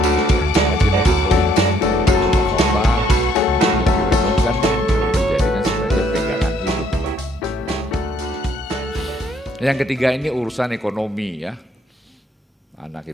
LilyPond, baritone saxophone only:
\new Staff \with { instrumentName = "Baritone saxophone" } { \clef bass \time 4/4 \key fis \minor \tempo 4 = 118 d,8. r4 r16 fis,8 r4 e,8 | fis,8. r4 r16 b,8 r8 a,8 fis,8 | fis,8. r8. e,8 fis,8 r4 g,8 | a,8. r8. e,8 r4. fis,8 |
d,8. r8. e,8 e,8 r4 fis,8 | fis,8. r8. e,8 r4. fis,8 | }